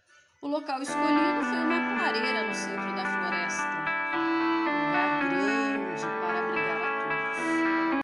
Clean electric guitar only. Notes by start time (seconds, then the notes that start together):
0.88 E2
1.16 G3
1.43 D4
1.70 E4
1.96 D4
2.24 E4
2.51 E2
2.78 G3
3.05 D4
3.32 E4
3.59 D4
3.87 E4
4.13 D3
4.40 A3
4.94 F#4
5.21 C#4
5.48 F#4
5.75 A2
6.03 G3
6.29 C#4
6.56 E4
6.83 C#4
7.10 E4
7.38 E2
7.65 G3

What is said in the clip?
O local escolhido foi uma clareira no centro da floresta, lugar grande para abrigar a todos.